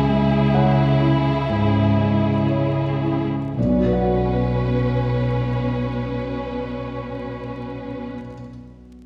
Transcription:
Already playing: C#2 C#3 G#3 E4 G#4 G#5
0.10 G#3
0.24 E4
0.54 G#3 C#5 F#5
1.02 E4
1.17 G#3
1.49 G#2
1.80 G#3
1.98 G#3
2.13 E4
2.47 G#3 C#5
3.03 E4
3.20 G#3
3.56 B1 B2 C#4 B4 D5
3.63 B2 B3
3.70 B3 F#4
3.77 F#4 C#6
3.84 B4 F#5
3.93 F#5

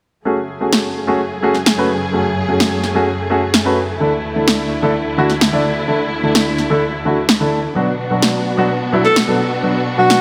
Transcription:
0.25 F#2 C#3 A3 C#4 F#4 G#4
0.60 A3 C#4 F#4 G#4
0.73 snare
1.07 A3 C#4 F#4 G#4
1.42 A3 C#4 F#4 G#4
1.55 snare
1.66 snare
1.78 A3 C#4 F#4 B4
2.13 A3 C#4 F#4 G#4
2.48 A3 C#4 F#4 G#4
2.60 snare
2.84 snare
2.95 A3 C#4 F#4 G#4
3.30 A3 C#4 F#4 G#4
3.54 snare
3.65 A3 C#4 F#4 B4
4.00 D2 D3 A3 D4 E4 A4
4.35 D3 A3 D4 E4 A4
4.48 snare
4.82 D3 A3 D4 E4 A4
5.17 D3 A3 D4 E4 F#4
5.30 snare
5.41 snare
5.52 D3 A3 D4 E4 D5
5.88 D3 A3 D4 E4 A4
6.23 D3 A3 D4 E4 A4
6.35 snare
6.58 snare
6.70 D3 A3 D4 E4 A4
7.05 D3 A3 D4 E4 F#4
7.29 snare
7.40 D3 A3 D4 E4 A4
7.75 B2 F#3 B3 D4 F#4
8.10 B2 F#3 B3 D4 F#4
8.22 snare
8.57 B2 F#3 B3 D4 F#4
8.92 B2 F#3 B3 D4 E4
9.05 A4, snare
9.16 snare
9.27 B2 F#3 B3 D4 A4
9.63 B2 F#3 B3 D4 F#4
9.98 B2 F#3 B3 D4 F#4
10.10 snare

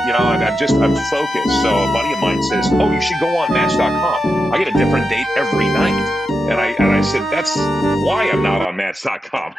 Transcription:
Already playing: F#5 A#5
0.18 A#1 A#2 D#3 G3 A#3 G4
0.46 E5
0.69 C#2 C#3 G3 A3 E4 B5
0.97 G5
1.45 C#2 C#3 G3 A3 E4 F#5
1.70 C#2 C#3 G3 A3 E4 E5
2.21 C#2 C#3 G3 A3 E4
2.50 B1 F#5
2.59 C2
2.65 C#2
2.71 D2 D3 F#3 A3 F#4 A5
3.13 G5
3.48 A1 A2 D3 F#3 A3 F#4 D#5
3.74 D2 D3 F#3 A3 F#4
4.14 D5
4.24 A1 A2 D3 F#3 A3 F#4
4.51 D5
4.69 A5
4.75 G1 G2 D3 G3 A#3 G4 G5 A#5
5.25 A#4 C6
5.51 D2 D3 G3 A#3 G4 C5
5.77 G1 G2 D3 G3 A#3 G4 A#4
6.29 D2 D3 G3 A#3 G4 D5 A#5
6.55 F#4
6.79 G1 G2 D3 G3 A#3 G4 A#5
7.19 D#4
7.55 D2 D3 G3 A#3 D4 G4
7.82 G1 G2 D3 G3 A#3 D4 G4
8.09 F#4
8.32 D2 D3 G3 A#3 G4
8.59 E4

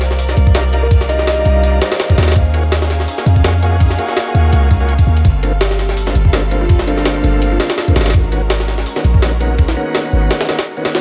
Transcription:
Already playing: C2 D#3 A#4 D5 F5
0.01 snare, ride
0.11 snare
0.19 open hi-hat
0.29 G3 D4 D#4 F4 A#4, snare
0.37 C2, ride
0.47 kick
0.55 G3 D4 D#4 F4 A#4, snare, ride
0.73 G3 D4 D#4 F4 A#4, ride
0.83 A#4
0.91 kick, ride
1.01 snare
1.09 G3 D4 D#4 F4 A#4 D#5, ride
1.19 D#5, snare
1.27 D#5, snare, ride
1.45 C2, ride
1.63 ride
1.81 G3 D4 D#4 F4 A#4 C5, snare, ride
1.91 C5, snare, ride
2.00 snare
2.10 G3 D4 D#4 F4 A#4, kick, ride
2.18 D#2 G3 D4 D#4 F4 A#4, snare, ride
2.23 snare, ride
2.28 snare, ride
2.32 snare, ride
2.36 C#4 D#4 G#4, kick, ride
2.54 A#3 F4 F#4 G#4 C#5, ride
2.72 snare, ride
2.82 snare
2.90 snare, ride
3.00 snare
3.08 open hi-hat
3.18 A#3 F4 F#4 G#4 C#5, snare
3.26 F2, ride
3.36 kick
3.44 A#3 F4 F#4 G#4 C#5, snare, ride
3.62 A#3 F4 F#4 G#4 C#5, ride
3.80 kick, ride
3.90 snare
3.98 A#3 F4 F#4 G#4 C#5, ride
4.08 snare
4.17 snare, ride
4.35 D#2, ride
4.53 C#2, ride
4.71 kick, ride
4.81 A#3 F4 F#4 G#4 C#5
4.89 ride
4.99 kick, ride
5.07 D#2
5.17 ride
5.25 G1 G3 C4 A4, kick, ride
5.43 D3 A3 A#3 C4 F4, ride
5.61 G4, snare, ride
5.71 snare
5.79 snare, ride
5.89 snare
5.97 open hi-hat
6.07 D3 A3 A#3 C4 F4, snare
6.15 G1, ride
6.25 kick
6.33 D3 A3 A#3 C4 F4, snare, ride
6.51 D3 A3 A#3 C4 F4, ride
6.61 F4
6.69 kick, ride
6.79 snare
6.87 D3 A3 A#3 C4 D4 F4, ride
6.97 D4, snare
7.05 snare, ride
7.24 G1, ride
7.42 ride
7.52 F4
7.60 D3 A3 A#3 C4 F4, snare, ride
7.70 snare, ride
7.78 snare
7.88 D3 A3 A#3 C4 F4, kick, ride
7.96 G#1 D3 A3 A#3 C4 F4, snare, ride
8.01 snare, ride
8.06 snare, ride
8.10 snare, ride
8.14 G#3 C#4 F#4 A#4, kick, ride
8.32 D#3 A#3 B3 C#4 F#4, ride
8.50 snare, ride
8.60 snare
8.68 snare, ride
8.78 snare
8.86 open hi-hat
8.96 D#3 A#3 B3 C#4 F#4, snare
9.04 A#1, ride
9.14 kick
9.22 D#3 A#3 B3 C#4 F#4, snare, ride
9.41 D#3 A#3 B3 C#4 F#4, ride
9.59 kick, ride
9.68 snare
9.77 D#3 A#3 B3 C#4 F#4
9.95 snare, ride
10.13 G#1
10.31 snare, ride
10.41 snare, ride
10.49 D#3 A#3 B3 C#4 F#4, snare, ride
10.59 snare, ride
10.77 D#3 A#3 B3 C#4 F#4
10.85 D#3 A#3 B3 C#4 F#4, snare, ride
10.95 snare, ride

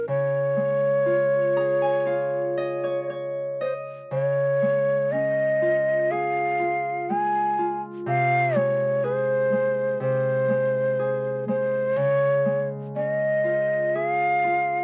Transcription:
Already playing: D#3 G#3 C4 D#4
0.08 C#3 C#5
0.56 G#3
1.06 F4
1.56 G#4 A#5
1.82 G#5
2.06 F4 F5
2.57 D#5
2.84 C#5
3.10 C#5
3.61 C5 D#5
4.11 C#3 C#5
4.62 G#3
5.12 C#4 D#5
5.62 F4
6.11 G#4 F5
6.60 F4
7.10 G#3 G#5
7.58 F4
8.06 C3 F5
8.56 G#3 C#5
9.04 G#4 C5
9.52 G#3
10.00 C3 C5
10.49 G#3
10.99 G#4
11.48 G#3 C5
11.96 C#3 C#5
12.45 G#3
12.96 C#4 D#5
13.44 F4
13.95 G#4 E5
14.07 F5
14.44 F4

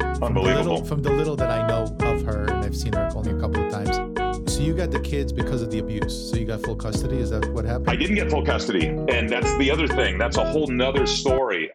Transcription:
Already playing: C#2 E3 B3 C#4 G#4
0.00 F#4, cross-stick, shaker
0.14 shaker
0.43 E1 E3 G#3 B3 E4, kick, cross-stick, shaker
0.48 G#4
0.62 shaker
0.76 E1, shaker
1.07 G#4, kick, cross-stick, shaker
1.24 shaker
1.38 E4, kick, shaker
1.69 G#1, cross-stick, shaker
1.86 shaker
1.97 C#2 E3 B3 C#4, kick, shaker
2.01 G#4
2.31 shaker
2.48 F#4, cross-stick, shaker
2.62 shaker
2.93 B1 E4, kick, cross-stick, shaker
3.10 shaker
3.21 D#2 F3 A#3 D#4, shaker
3.26 F#3 A#4
3.55 G#4, cross-stick, shaker
3.72 shaker
3.85 F#4, kick, shaker
4.16 G#1 F#4, cross-stick, shaker
4.33 shaker
4.46 C#2 G#3 C#4 E4 B4, kick, shaker
4.79 shaker
4.95 cross-stick, shaker
5.09 shaker
5.38 E1 G#3 B3 E4, kick, cross-stick, shaker
5.43 B4
5.57 shaker
5.71 E1, shaker
6.02 kick, cross-stick, shaker
6.19 shaker
6.33 kick, shaker
6.64 G#1, cross-stick, shaker
6.81 shaker
6.92 C#2 G#3 C#4 E4, kick, shaker
6.97 A#4
7.04 B4
7.26 shaker
7.43 cross-stick, shaker
7.57 shaker
7.87 B1, kick, cross-stick, shaker
8.05 shaker
8.16 D#2 F#3 A#3 D#4, shaker
8.21 A#4
8.49 cross-stick, shaker
8.67 shaker
8.80 D#3 A#4 F#5, kick, shaker
8.98 F#4 D#5
9.11 D#2, cross-stick, shaker
9.28 C#4 A#4, shaker
9.41 C#2 E3 B3 C#4 G4 G#4, kick, shaker
9.50 G#4
9.74 shaker
9.90 F#4, cross-stick, shaker
10.04 shaker
10.33 E1 E3 G#3 B3 E4, kick, cross-stick, shaker
10.38 F#4
10.44 G#4
10.52 shaker
10.66 E1, shaker
10.97 G#4, kick, cross-stick, shaker
11.14 shaker
11.28 E4, kick, shaker

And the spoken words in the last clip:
Unbelievable. From the, little, from the little that I know of her, and I've seen her only a couple of times. So you got the kids because of the abuse. So you got full custody. Is that what happened? I didn't get full custody, and that's the other thing. That's a whole nother story.